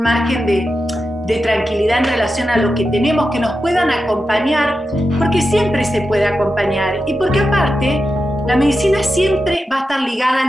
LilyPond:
\new Staff \with { instrumentName = "Grand piano" } { \time 4/4 \key ees \minor \tempo 4 = 51 << { r16 ges''8 r2. r16 | r16 aes''8 r4 r16 <des''' bes''' ees''''>2 | } \\ { ees,8 ees''16 ges''16 bes'16 ees''16 des''16 ees''16 bes,16 ges''16 ees''16 ges''16 bes'16 ees''16 des''16 ees''16 | ges,,8 ees''16 aes''16 bes'16 ees''16 des''16 ees''16 des,16 aes''16 ees''16 aes''16 bes'16 ees''16 des''16 ees''16 | } >> }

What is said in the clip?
margen de, tranquilidad en relación a lo que tenemos, que nos puedan acompañar, porque siempre se puede acompañar y porque aparte la medicina siempre va a estar ligada